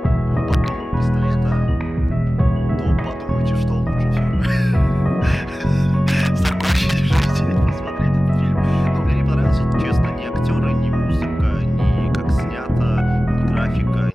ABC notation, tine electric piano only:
X:1
M:4/4
L:1/16
Q:"Swing 16ths" 1/4=102
K:Elyd
V:1 name="Tine electric piano"
[B,EFGc]3 [B,EFGc]12- [B,EFGc] | [B,EFGc]3 [B,EFGc]12- [B,EFGc] | [B,EFGc]3 [B,EFGc]12- [B,EFGc] | [B,EFGc]3 [B,EFGc]6- [B,EFGc] [B,EFGc]6 |
[B,EFGc]3 [B,EFGc]12- [B,EFGc] | [B,EFGc]3 [B,EFGc]12- [B,EFGc] |]